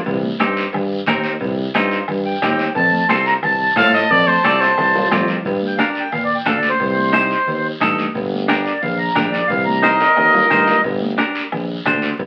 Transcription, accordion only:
2.25 G5
2.76 A5
3.09 C6
3.27 A#5
3.44 A5
5.67 G5
5.78 F5
5.89 D5
6.00 G5
6.12 F5
6.24 D5
6.35 G5
6.48 F5
6.57 D5
6.69 C5
8.49 G5
8.65 D5
8.82 F5
8.98 A#5
9.15 G5
9.31 D5
9.48 F5
9.65 A#5
9.82 A#4 D#5

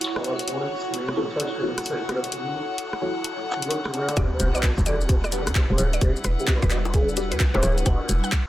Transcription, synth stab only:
1.17 E4 F#4 A4 C#5
1.63 E4 F#4 A4 C#5
3.01 E4 F#4 A4 C#5
4.17 F#4 G4 B4 D5
4.86 F#4 G4 B4 D5
5.32 F#4 G4 B4 D5
6.71 F#4 G4 B4 D5
7.17 F#4 G4 B4 D5

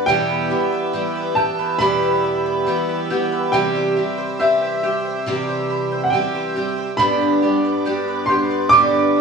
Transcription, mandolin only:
Already playing: D4 B4 G5
0.08 G3
0.30 B4
0.51 E4
0.72 B4
0.93 G5
1.16 B4
1.37 G5
1.59 B4
1.81 G3
2.03 B4
2.24 E4
2.46 B4
2.68 G5
2.89 B4
3.10 G5
3.32 B4
3.54 G3
3.75 C5
3.97 E4
4.18 C5
4.40 G5
4.61 C5
4.84 G5
5.05 C5
5.27 G3
5.49 C5
5.70 E4
5.92 C5
6.13 G5
6.35 C5
6.56 G5
6.78 C5
7.00 G3
7.21 B4
7.42 D4
7.65 B4
7.86 G5
8.08 B4
8.29 G5
8.51 B4
8.73 G3
8.94 B4
9.16 D4

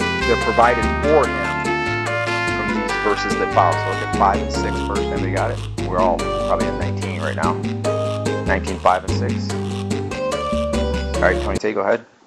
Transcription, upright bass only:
Already playing: F2
0.20 C2
0.83 D2
1.86 A1
2.48 G1
3.51 G#1
4.13 C#2
5.16 G#1
5.78 G1
6.81 G2
7.43 G#2
8.46 D#2
9.08 G2
10.11 D2
10.52 D2
10.73 C#2

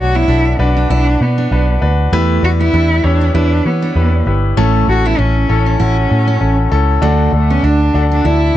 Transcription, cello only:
0.00 F#4
0.16 E4
0.60 D4
0.92 D4
1.22 B3
2.44 F#4
2.61 E4
3.05 D4
3.36 D4
3.67 B3
4.89 F#4
5.06 E4
5.20 C#4
5.81 C#4
7.34 A3
7.51 C#4
7.64 D4
8.12 D4
8.26 E4

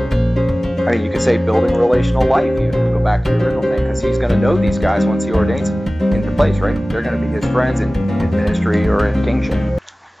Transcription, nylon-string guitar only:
Already playing: C#4 G#4 C5
0.11 A#3
0.36 C#4 G#4 C5
0.63 F3
0.77 C#4 G#4 C5
1.15 A#3 C#4 G#4 C5
1.53 C#4 G#4 C5
1.68 F3
1.93 C#4 G#4 C5
2.20 D#3 C#4 G4 C5
2.35 C#4 G4 C5
2.73 A#2 C#4 G4 C5
3.25 D#3 C#4 G4 C5
3.39 C#4 G4 C5
3.62 C#4 G4 C5
3.78 A#2
4.03 C#4 G4 C5
4.29 G#2 G3 C4 D#4
4.54 G3 C4 D#4
4.82 D#3
4.96 G3 C4 D#4
5.34 G#2 G3 C4 D#4
5.59 G3 C4 D#4
5.86 D#3
6.00 G3 C4 D#4
6.22 F3 A#3 D4
6.38 G2
6.62 F3 A#3 D4
6.90 D3
7.03 F3 A#3 D4
7.41 C3 E3 A#3 C#4
7.67 E3 A#3 C#4
7.94 G2
8.08 E3 A#3 C#4
8.32 D#3 G#3 C4
8.47 F2
8.72 D#3 G#3 C4
8.99 C3
9.14 D#3 G#3 C4
9.52 F2 D#3 G#3 C4

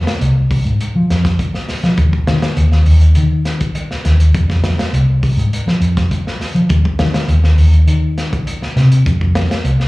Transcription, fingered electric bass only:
0.07 muted fingered electric bass stroke
0.21 C2
0.65 G#2
0.96 F3
1.10 F2
1.69 muted fingered electric bass stroke
1.83 F3
1.98 D#2
2.27 D#3
2.57 D#2
2.86 D#2
3.17 D#3
3.91 muted fingered electric bass stroke
4.05 D#2
4.35 F2
4.50 F2
4.79 muted fingered electric bass stroke
4.93 C2
5.37 G#2
5.67 F3
5.81 F2
6.40 muted fingered electric bass stroke
6.55 F3
6.70 D#2
6.86 muted fingered electric bass stroke
6.99 D#3
7.28 D#2
7.58 D#2
7.87 D#3
8.62 muted fingered electric bass stroke
8.76 C3
9.06 F2
9.21 F2
9.50 muted fingered electric bass stroke
9.64 C2

